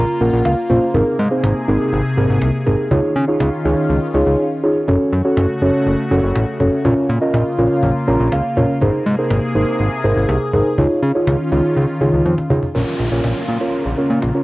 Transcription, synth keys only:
0.00 0.19 A#5 medium
0.21 0.50 A#3 medium
0.21 0.50 C#4 medium
0.21 0.50 F4 medium
0.21 0.50 A#4 loud
0.21 0.44 F#5 medium
0.45 0.91 F5 medium
0.70 0.85 A#3 medium
0.70 0.85 C#4 medium
0.70 0.85 F4 medium
0.70 0.85 C5 loud
0.94 1.16 C4 medium
0.94 1.16 D#4 medium
0.94 1.16 G#4 medium
0.94 1.17 A#4 loud
1.31 1.53 C4 medium
1.31 1.53 D#4 medium
1.31 1.53 G#4 medium
1.31 1.53 C5 medium
1.68 1.98 C4 medium
1.68 1.98 D#4 medium
1.68 1.98 G#4 medium
1.68 1.98 A#4 medium
2.17 2.47 C4 medium
2.17 2.47 D#4 medium
2.17 2.47 G#4 medium
2.17 2.47 A#4 loud
2.66 2.81 C4 medium
2.66 2.81 D#4 medium
2.66 2.81 G#4 medium
2.66 2.81 A#4 loud
2.91 3.13 D#4 medium
2.91 3.13 F4 medium
2.91 3.13 G#4 medium
2.91 3.13 C#5 loud
3.28 3.50 D#4 medium
3.28 3.50 F4 medium
3.28 3.50 G#4 medium
3.28 3.50 C#5 medium
3.65 3.94 D#4 medium
3.65 3.95 F4 medium
3.65 3.95 G#4 medium
3.65 3.95 C#5 loud
4.14 4.44 D#4 medium
4.14 4.44 F4 medium
4.14 4.44 G#4 medium
4.14 4.44 C#5 medium
4.63 4.78 D#4 medium
4.63 4.78 F4 medium
4.63 4.78 G#4 medium
4.63 4.78 C#5 medium
4.88 5.10 C#4 medium
4.88 5.10 F#4 medium
4.88 5.10 A4 medium
4.88 5.10 C#5 loud
5.25 5.47 C#4 medium
5.25 5.47 F#4 medium
5.25 5.47 A4 medium
5.25 5.47 C#5 medium
5.62 5.91 C#4 medium
5.62 5.91 F#4 medium
5.62 5.91 A4 medium
5.62 5.91 C#5 loud
6.11 6.40 C#4 medium
6.11 6.40 F#4 medium
6.11 6.40 A4 medium
6.11 6.40 C#5 loud
6.60 6.75 C#4 medium
6.60 6.75 F#4 medium
6.60 6.75 A4 medium
6.60 6.75 C#5 loud
6.85 7.07 C#4 medium
6.85 7.07 F4 medium
6.85 7.07 A#4 medium
6.85 7.07 C#5 medium
7.21 7.44 C#4 medium
7.21 7.44 F4 medium
7.21 7.44 A#4 medium
7.21 7.44 D#5 medium
7.58 7.88 C#4 medium
7.58 7.88 F4 medium
7.58 7.88 A#4 medium
7.58 7.88 C#5 loud
8.08 8.37 C#4 medium
8.08 8.37 F4 medium
8.08 8.37 A#4 medium
8.08 8.37 C#5 loud
8.08 8.30 A#5 medium
8.32 8.78 F5 medium
8.57 8.71 C#4 medium
8.57 8.72 F4 medium
8.57 8.72 A#4 medium
8.57 8.72 C#5 loud
8.81 9.03 D#4 medium
8.81 9.04 G#4 medium
8.81 9.04 A#4 medium
8.81 9.03 C5 loud
9.19 9.41 D#4 medium
9.19 9.41 G#4 medium
9.19 9.41 A#4 medium
9.19 9.41 C5 loud
9.55 9.85 D#4 medium
9.55 9.85 G#4 medium
9.55 9.85 A#4 medium
9.55 9.85 C5 loud
10.04 10.34 D#4 medium
10.04 10.34 G#4 medium
10.04 10.34 A#4 medium
10.04 10.34 C5 loud
10.53 10.68 D#4 medium
10.53 10.68 G#4 medium
10.53 10.68 A#4 medium
10.53 10.68 C5 loud
10.78 11.00 D#4 medium
10.78 11.00 F4 medium
10.78 11.00 G#4 medium
10.78 11.00 C#5 loud
11.15 11.37 D#4 medium
11.15 11.37 F4 medium
11.15 11.37 G#4 medium
11.15 11.37 C#5 medium
11.52 11.81 D#4 medium
11.52 11.81 F4 medium
11.52 11.81 G#4 medium
11.52 11.81 C#5 loud
12.01 12.30 D#4 medium
12.01 12.30 F4 medium
12.01 12.30 G#4 medium
12.01 12.30 C#5 loud
12.50 12.65 D#4 medium
12.50 12.65 F4 medium
12.50 12.65 G#4 medium
12.50 12.65 C#5 medium
12.75 12.97 C#4 medium
12.75 12.97 F4 medium
12.75 12.97 A#4 medium
12.75 12.97 C#5 medium
13.12 13.41 C#4 medium
13.12 13.41 F4 medium
13.12 13.41 A#4 medium
13.12 13.41 C#5 medium
13.61 13.83 C#4 medium
13.61 13.83 F4 medium
13.61 13.83 A#4 medium
13.61 13.83 C#5 medium
13.97 14.20 C#4 medium
13.97 14.20 F4 medium
13.97 14.20 A#4 medium
13.97 14.20 C#5 medium
14.35 14.43 C#4 medium
14.35 14.43 F4 medium
14.35 14.43 A#4 medium
14.35 14.43 C#5 medium

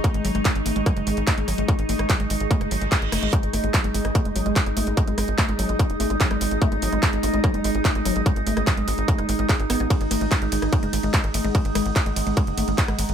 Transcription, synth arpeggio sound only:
0.04 0.11 A3 medium
0.14 0.21 G#3 medium
0.25 0.31 F#3 medium
0.35 0.39 G#3 medium
0.66 0.72 A3 medium
0.76 0.83 G#3 medium
0.86 0.93 F#3 medium
0.97 1.01 G#3 medium
1.07 1.13 G#3 medium
1.27 1.34 A3 medium
1.38 1.44 G#3 medium
1.48 1.55 F#3 medium
1.58 1.62 G#3 medium
1.68 1.75 G#3 medium
1.89 1.96 A3 medium
1.99 2.06 G#3 medium
2.10 2.16 F#3 medium
2.20 2.24 G#3 medium
2.30 2.37 G#3 medium
2.51 2.57 A3 medium
2.61 2.68 G#3 medium
2.71 2.78 F#3 medium
2.81 2.85 G#3 medium
2.92 2.98 G#3 medium
3.12 3.19 A3 medium
3.23 3.29 G#3 medium
3.33 3.40 G#3 medium
3.53 3.60 A3 medium
3.64 3.68 G#3 medium
3.74 3.81 F#3 medium
3.84 3.88 G#3 medium
3.95 4.01 G#3 medium
4.15 4.22 A3 medium
4.25 4.29 G#3 medium
4.36 4.42 F#3 medium
4.46 4.50 G#3 medium
4.56 4.63 G#3 medium
4.77 4.83 A3 medium
4.87 4.91 G#3 medium
4.97 5.04 F#3 medium
5.08 5.12 G#3 medium
5.18 5.24 G#3 medium
5.38 5.45 A3 medium
5.49 5.53 G#3 medium
5.59 5.66 F#3 medium
5.69 5.73 G#3 medium
5.79 5.86 G#3 medium
6.00 6.07 A3 medium
6.10 6.14 G#3 medium
6.21 6.27 F#3 medium
6.31 6.35 G#3 medium
6.41 6.48 G#3 medium
6.62 6.68 A3 medium
6.72 6.76 G#3 medium
6.82 6.89 F#3 medium
6.92 6.96 G#3 medium
7.03 7.09 G#3 medium
7.23 7.30 A3 medium
7.33 7.38 G#3 medium
7.44 7.50 F#3 medium
7.54 7.58 G#3 medium
7.64 7.71 G#3 medium
7.85 7.92 A3 medium
7.95 7.99 G#3 medium
8.05 8.12 F#3 medium
8.16 8.20 G#3 medium
8.26 8.33 G#3 medium
8.47 8.53 A3 medium
8.57 8.61 G#3 medium
8.67 8.74 F#3 medium
8.77 8.81 G#3 medium
8.88 8.94 G#3 medium
9.08 9.15 A3 medium
9.18 9.22 G#3 medium
9.29 9.38 G#3 medium
9.39 9.43 G#3 medium
9.49 9.53 G#4 medium
9.70 9.77 B3 loud
9.80 9.87 B3 medium
9.90 9.97 G#3 medium
10.11 10.18 A3 medium
10.21 10.25 G#3 medium
10.32 10.38 G#3 medium
10.42 10.46 G#3 medium
10.52 10.59 G#3 medium
10.73 10.79 A3 medium
10.83 10.87 G#3 medium
10.93 11.00 G#3 medium
11.03 11.07 G#3 medium
11.14 11.20 G#3 medium
11.34 11.41 A3 medium
11.45 11.48 G#3 medium
11.55 11.61 G#3 medium
11.65 11.69 G#3 medium
11.75 11.82 G#3 medium
11.96 12.03 A3 medium
12.06 12.10 G#3 medium
12.16 12.23 G#3 medium
12.27 12.31 G#3 medium
12.37 12.44 G#3 medium
12.57 12.64 A3 medium
12.68 12.72 G#3 medium
12.78 12.85 G#3 medium
12.88 12.92 G#3 medium
12.99 13.05 G#3 medium

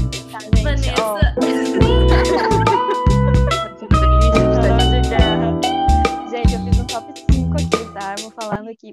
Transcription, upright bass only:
0.54 0.87 A1 medium
1.82 2.14 B1 medium
2.51 2.63 A1 medium
3.07 3.40 C2 medium
3.92 4.25 B1 medium
4.35 5.01 B1 medium
5.20 5.52 E2 loud
5.88 6.00 D2 medium
6.45 6.78 F#2 medium
7.30 7.63 E2 medium

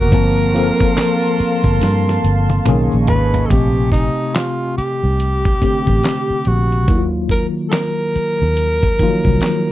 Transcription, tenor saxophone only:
0.00 2.63 A#4 loud
3.09 3.47 B4 loud
3.46 3.91 G4 medium
3.46 3.51 A4 medium
3.92 4.36 D#4 medium
4.35 4.77 F4 medium
4.78 6.49 G4 medium
6.47 7.07 F#4 medium
7.31 7.47 A#4 medium
7.69 7.74 A4 medium
7.69 9.71 A#4 loud

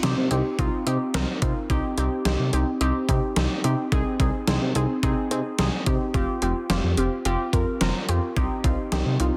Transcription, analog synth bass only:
0.03 0.14 C2 loud
0.17 0.28 C3 loud
0.31 0.42 C2 loud
0.59 0.70 C2 loud
0.86 0.98 C3 loud
1.14 1.25 C2 loud
1.42 1.53 C3 loud
1.70 1.81 C2 loud
1.98 2.09 C2 medium
2.25 2.36 C2 loud
2.39 2.50 C3 medium
2.53 2.64 C2 loud
2.81 2.92 C2 loud
3.09 3.20 C3 loud
3.36 3.47 C2 loud
3.64 3.75 C3 loud
3.92 4.03 C2 loud
4.20 4.31 C2 loud
4.48 4.59 C2 medium
4.61 4.72 C3 loud
4.75 4.86 C2 loud
5.03 5.14 C2 loud
5.31 5.42 C3 loud
5.59 5.70 C2 loud
5.87 5.98 C3 medium
6.14 6.25 F1 loud
6.42 6.53 F1 loud
6.70 6.81 F1 medium
6.84 6.95 F2 loud
6.97 7.09 F1 loud
7.25 7.36 F1 loud
7.53 7.64 F2 medium
7.81 7.92 F1 loud
8.09 8.20 F2 loud
8.37 8.48 C2 loud
8.64 8.75 C2 loud
8.92 9.03 C2 medium
9.06 9.17 C3 loud
9.20 9.31 C2 loud

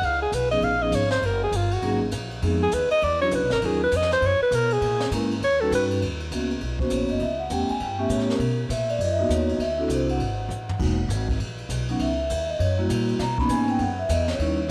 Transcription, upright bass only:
0.02 0.31 C#2 medium
0.32 0.61 B1 medium
0.61 0.91 A#1 medium
0.92 1.21 G#1 medium
1.22 1.51 F#1 medium
1.52 1.81 G1 medium
1.82 2.11 G#1 medium
2.12 2.41 A#1 medium
2.42 2.71 F2 medium
2.72 2.90 D#2 medium
2.91 muted upright bass stroke soft
3.02 3.31 E2 medium
3.32 3.42 C#2 medium
3.42 3.52 B1 medium
3.52 3.61 G#1 medium
3.62 3.91 D#2 medium
3.92 4.21 F2 medium
4.21 4.39 F#2 medium
4.40 muted upright bass stroke soft
4.51 4.80 B2 loud
4.81 5.10 A#2 medium
5.11 5.40 G#2 loud
5.40 5.70 D#2 medium
5.71 6.00 G2 loud
6.02 6.31 D#2 medium
6.31 6.60 C#2 medium
6.61 6.90 B1 medium
6.91 7.02 A#1 medium
7.00 7.09 G#1 medium
7.10 7.20 F#1 medium
7.20 7.50 C#2 medium
7.50 7.68 E2 medium
7.70 muted upright bass stroke soft
7.80 8.08 G2 medium
8.09 8.38 A2 medium
8.39 8.68 B2 medium
8.69 8.98 A#2 medium
8.99 9.28 F#2 medium
9.29 9.58 D#2 medium
9.59 9.88 D2 medium
9.88 10.19 C2 medium
10.19 10.48 G#1 medium
10.49 10.79 A1 medium
10.79 11.08 E1 medium
11.09 11.38 G#1 loud
11.38 11.68 A#1 medium
11.69 11.99 B1 medium
11.99 12.29 C#2 medium
12.30 12.59 D#2 medium
12.59 12.89 F#2 medium
12.89 13.19 A#2 loud
13.19 13.48 B2 medium
13.49 13.78 G#2 medium
13.79 14.08 F#2 medium
14.09 14.38 E2 loud
14.39 14.68 D#2 medium

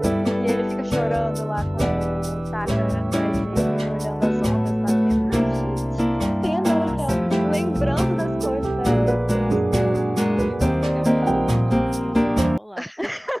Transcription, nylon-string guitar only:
0.04 0.90 G3 medium
0.04 0.22 B3 medium
0.04 0.23 E4 medium
0.04 0.23 A4 medium
0.26 0.44 B3 medium
0.26 0.45 E4 medium
0.26 0.45 A4 medium
0.48 0.88 B3 medium
0.48 0.89 E4 medium
0.48 0.89 A4 medium
0.92 1.78 D3 medium
0.92 1.76 B3 medium
0.92 1.77 E4 medium
0.92 1.77 A4 medium
1.80 2.66 E3 medium
1.80 2.65 B3 medium
1.80 2.65 D4 medium
1.80 2.65 G4 medium
2.68 3.54 A2 medium
2.68 3.09 G3 soft
2.68 3.09 C#4 soft
2.68 3.09 E4 medium
3.13 3.42 G3 medium
3.13 3.42 C#4 medium
3.13 3.42 E4 medium
3.56 4.42 D3 medium
3.56 4.00 A3 medium
3.56 4.00 B3 medium
3.56 4.01 F#4 medium
4.22 4.85 A3 medium
4.22 4.85 B3 medium
4.22 4.85 F#4 medium
4.44 5.30 A2 medium
4.88 5.17 A3 medium
4.88 5.17 B3 medium
4.88 5.17 F#4 medium
5.32 6.18 C3 medium
5.32 5.95 A#3 soft
5.32 5.95 D4 medium
5.32 5.96 E4 medium
5.98 6.61 A#3 medium
5.98 6.61 D4 medium
5.98 6.61 E4 medium
6.21 7.07 G3 soft
6.65 6.93 A#3 medium
6.65 6.93 D4 medium
6.65 6.93 E4 medium
7.08 7.94 F3 medium
7.08 7.27 A3 medium
7.08 7.27 E4 medium
7.08 7.28 G4 medium
7.30 7.93 A3 medium
7.30 7.93 E4 medium
7.30 7.94 G4 medium
7.97 8.83 C3 medium
7.97 8.56 A3 medium
7.97 8.56 E4 soft
7.97 8.57 G4 medium
8.86 9.71 A#2 medium
8.86 9.14 G#3 medium
8.86 9.14 D4 medium
8.86 9.14 F#4 medium
9.29 9.57 G#3 medium
9.29 9.57 D4 medium
9.29 9.58 F#4 medium
9.73 10.59 A#2 medium
9.73 10.13 G#3 medium
9.73 10.14 D4 medium
9.73 10.14 F#4 medium
10.17 10.47 G#3 medium
10.17 10.47 D4 medium
10.17 10.47 F#4 medium
10.61 11.47 D#3 medium
10.61 11.02 A#3 medium
10.61 11.02 C4 medium
10.61 11.02 G4 medium
11.05 11.49 A#3 medium
11.05 11.49 C4 medium
11.05 11.49 G4 medium
11.48 12.35 A#2 medium
11.71 12.12 A#3 medium
11.71 12.12 C4 medium
11.71 12.12 G4 medium
12.15 12.58 A#3 medium
12.15 12.58 D4 medium
12.15 12.58 G4 medium
12.37 12.58 E3 medium

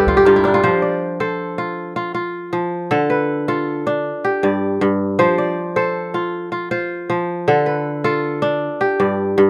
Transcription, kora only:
0.00 0.25 G2 medium
0.00 0.44 D4 medium
0.00 0.16 G4 medium
0.00 1.20 A4 medium
0.00 0.70 B4 medium
0.00 0.53 D5 medium
0.08 0.26 F4 medium
0.17 1.58 G4 medium
0.26 0.69 G2 medium
0.26 0.54 F4 medium
0.36 0.60 E4 medium
0.45 2.13 D4 medium
0.54 1.58 F4 medium
0.63 2.51 F3 medium
0.63 1.20 C5 medium
0.82 1.93 D5 soft
1.20 2.52 A4 medium
1.20 2.39 C5 medium
1.58 1.96 F4 medium
1.96 2.14 F4 medium
2.14 3.48 F4 medium
2.53 2.96 F3 medium
2.91 4.10 D3 medium
2.91 3.48 A4 medium
3.10 4.33 B4 soft
3.48 5.00 F4 medium
3.48 4.80 A4 medium
3.87 5.55 D4 medium
4.24 5.66 G4 medium
4.43 4.80 G2 medium
4.43 5.38 D5 medium
4.81 5.24 G2 medium
5.19 7.08 F3 medium
5.19 5.76 C5 medium
5.38 6.49 D5 soft
5.76 7.08 A4 medium
5.76 6.71 C5 medium
6.14 6.51 F4 medium
6.52 6.71 F4 medium
6.71 8.04 F4 medium
6.71 7.72 C5 medium
7.10 7.53 F3 medium
7.48 8.67 D3 medium
7.48 8.04 A4 medium
7.66 8.89 B4 soft
8.04 9.50 F4 medium
8.04 9.36 A4 medium
8.42 9.50 D4 medium
8.81 9.50 G4 medium
9.00 9.36 G2 medium
9.00 9.50 D5 soft
9.38 9.50 G2 medium

